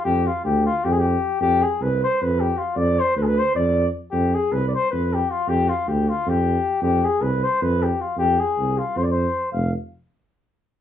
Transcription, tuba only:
X:1
M:7/8
L:1/8
Q:1/4=155
K:none
V:1 name="Tuba" clef=bass
F,,2 D,,2 F,,3 | F,,2 C,,2 F,,3 | F,,2 D,,2 F,,3 | F,,2 C,,2 F,,3 |
F,,2 D,,2 F,,3 | F,,2 C,,2 F,,3 | F,,2 C,,2 F,,3 | F,,, z6 |]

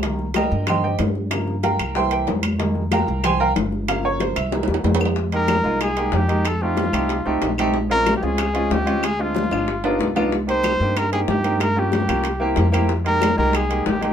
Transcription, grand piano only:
X:1
M:4/4
L:1/8
Q:1/4=186
K:Fm
V:1 name="Grand piano"
z2 [Begb]2 [cegc'] [Gceg] z2 | z2 [Bfgb]2 [c=egc'] [Gceg] z2 | z2 [Bfgb]2 [cgac'] [Bfgb] z2 | f d c =e2 z3 |
z [A,B,EG] z [A,B,EF] z [A,B,EG] z [A,B,EG] | z [=A,CEG] z [A,CEG] z [A,CEG] z [A,CEG] | z [A,CDF] z [A,CDF] z [A,CDF] z [A,CDF] | z [A,C=DF] z [A,CDF] z [=B,DEF] z [B,DEF] |
z [B,CEG] z [B,CEG] z [B,CEG] z [B,CEG] | z [B,DFG] z [B,DFG] z [B,C=EG] z [B,CEG] | z [A,B,EG] z [A,B,EG] z [A,B,EG] z [A,B,EG] |]
V:2 name="Grand piano" clef=bass
[E,G,B,] z3 [E,G,B,] z3 | [D,F,B,] z3 [=E,G,B,]3 z | [E,G,A,B,] z6 z | [D,F,B,]3 z [=E,A,B,]4 |
z8 | z8 | z8 | z8 |
z8 | z8 | z8 |]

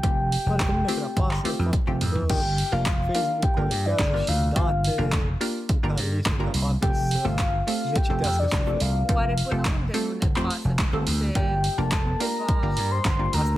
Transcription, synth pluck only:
X:1
M:4/4
L:1/16
Q:1/4=106
K:Gm
V:1 name="Synth pluck"
[A,CFG]4- [A,CFG] z [A,CFG]3 z [A,CFG]2 z [A,CFG]2 z | [B,DFGB]2 z [B,DFGB]2 z [B,DFGB]2 z [B,DFGB]3 z [B,DFGB]2 z | [B,DFGc]2 z [B,DFGB]2 z [B,DFGB]2 z [B,DFGB]3 z [B,DFGB]2 z | [A,CFGA]2 z [A,CFGA]2 z [A,CFGA]2 z [A,CFGA]3 z [A,CFGA]2 z |
[A,CFGA]2 z [A,CFGA]2 z [A,CFGA]2 z [A,CFGc]3 z [A,CFGA]2 z | [B,DFGB]2 z [B,DFGB]2 z [B,DFGB]2 z [B,DFGB]3 z [B,DFGB]2 z |]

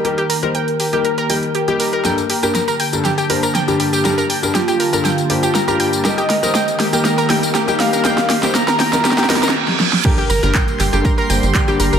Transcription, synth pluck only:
X:1
M:4/4
L:1/16
Q:1/4=120
K:Gm
V:1 name="Synth pluck"
G G B B g z G G B B g z G G B B | g z G G B B g z G G B B g z G G | B B g z G G B B g z G G B B g z | G G B B g z G G B B g z G G B B |
g z G G B B g z G G B B z4 | [Gg] [Gg] [Bb] [Bb] [gg'] z [Gg] [Gg] [Bb] [Bb] [gg'] z [Gg] [Gg] [Bb] [Bb] |]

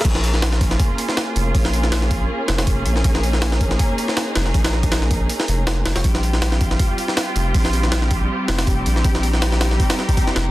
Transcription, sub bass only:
X:1
M:4/4
L:1/16
Q:"Swing 16ths" 1/4=160
K:Bbdor
V:1 name="Sub bass" clef=bass
B,,,8 z6 F,,,2 | B,,,8 z2 F,,,2 F,,,2 B,,,2 | B,,,8 z6 F,,,2 | B,,,8 z2 F,,,4 F,,, F,,, |
B,,,8 z6 F,,,2 | B,,,8 z2 F,,,2 F,,,2 B,,,2 | B,,,8 z6 F,,,2 |]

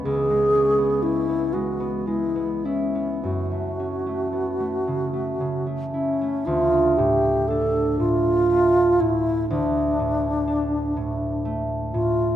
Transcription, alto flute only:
X:1
M:6/8
L:1/8
Q:3/8=40
K:F#m
V:1 name="Alto flute"
G2 E F E C | F4- F C | [K:Dm] F G A F2 E | D4 z F |]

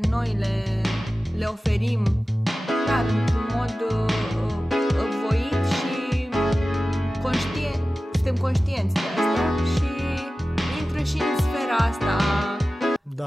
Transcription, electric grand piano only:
X:1
M:4/4
L:1/16
Q:"Swing 16ths" 1/4=74
K:A
V:1 name="Electric grand piano"
z12 z [B,CEG] [B,CEG]2- | [B,CEG]6- [B,CEG] [B,CEG]4 [B,CEG]3 z [A,CEG]- | [A,CEG]12- [A,CEG] [A,CEG] [B,DFG]2- | [B,DFG]6- [B,DFG] [B,DFG]4 [B,DFG]4 [B,CEG] |]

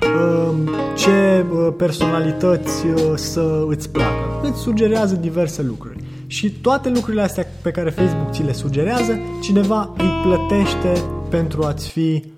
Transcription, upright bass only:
X:1
M:4/4
L:1/8
Q:"Swing" 1/4=60
K:Bbm
V:1 name="Upright bass" clef=bass
B,,,3 z F,,,4 | B,,,2 A,,,2 F,,,4 | B,,,4 F,,,4 |]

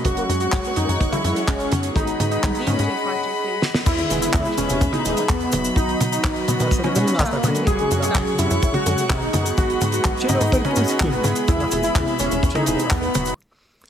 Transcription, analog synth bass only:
X:1
M:4/4
L:1/16
Q:1/4=126
K:Elyd
V:1 name="Analog synth bass" clef=bass
F,,,2 F,,2 F,,, z F,, F,, F,,, z F,, z F,,,2 F,,2 | G,,,2 G,,2 G,,, z G,, G,, z8 | E,,2 E,,,2 E,, z E,,, E,,, E,, z E,,, z E,,2 E,,,2 | B,,,2 B,,2 B,,, z B,, B,, B,,, z B,, z B,,, z B,, z |
F,,,2 F,,2 F,,, z F,, F,, F,,, z F,, z F,,,2 F,,2 | G,,,2 G,,2 G,,, z G,, G,, G,,, z G,, z G,,,2 G,, z | E,,2 E,,,2 E,, z E,,, E,,, E,, z E,,, z E,,2 E,,,2 |]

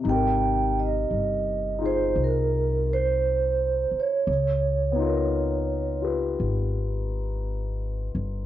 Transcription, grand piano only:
X:1
M:4/4
L:1/8
Q:"Swing" 1/4=57
K:Ab
V:1 name="Grand piano"
[C,EGB]3 [EFA]4- [EFA] | z [_CEFB]2 [FG_c]4- [FGc] |]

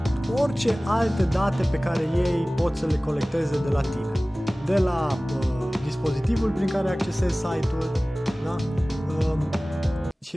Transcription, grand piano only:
X:1
M:4/4
L:1/8
Q:"Swing 16ths" 1/4=95
K:Ador
V:1 name="Grand piano" clef=bass
A,,,2 E,,2 C,,2 C,,2 | D,,2 C,,2 A,,,2 B,,,2 | C,,2 B,,,2 D,,2 A,,,2 | B,,,2 A,,,2 F,,,2 E,,2 |]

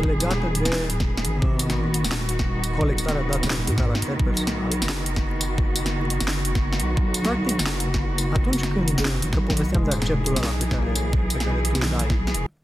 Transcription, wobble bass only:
X:1
M:4/4
L:1/16
Q:"Swing 16ths" 1/4=173
K:B
V:1 name="Wobble bass" clef=bass
D,,,6- D,,, D,,,6- D,,, G,,,2 | G,,,6- G,,, D,,,8- D,,,- | D,,,6- D,,, D,,,3 G,,4 D,,2 | B,,,6- B,,, F,,,8- F,,,- |
F,,,6- F,,, F,,,6- F,,, B,,,2 | B,,,6- B,,, F,,,8- F,,,- | F,,,6- F,,, F,,,3 F,,, B,,,4- B,,, | E,,,6- E,,, B,,,8- B,,,- |
B,,,6- B,,, B,,,6- B,,, E,,,2 |]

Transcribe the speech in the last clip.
legată de uh, colectarea datelor cu caracter personal. Practic, atunci când, uh, că povesteam de acceptul ăla pe care, pe care tu îl dai